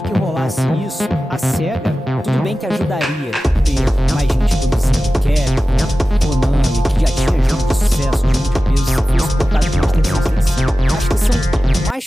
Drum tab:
HH |----------------|----------------|x-oxx-oxx-oxx-ox|x-oxx-oxx-oxx-ox|
SH |----------------|----------------|x-xxx-xxx-xxx-xx|x-xxx-xxx-xxx-xx|
CP |----------------|------------x--x|----------------|----------------|
T2 |-o----o---o---o-|-o----o---o-----|-o----o---o--oo-|-o----o---o--oo-|
BD |----------------|----------------|o---o---o---o---|o---o---o---o---|

HH |x-oxx-oxx-oxx-ox|x-oxx-oxx-oxx-ox|x-oxx-oxx-oxx-ox|
SH |x-xxx-xxx-xxx-xx|x-xxx-xxx-xxx-xx|x-xxx-xxx-xxx-xx|
CP |----------------|----------------|----------------|
T2 |-o----o---o--oo-|-o----o---o--oo-|-o----o---o--oo-|
BD |o---o---o---o---|o---o---o---o---|o---o---o---o---|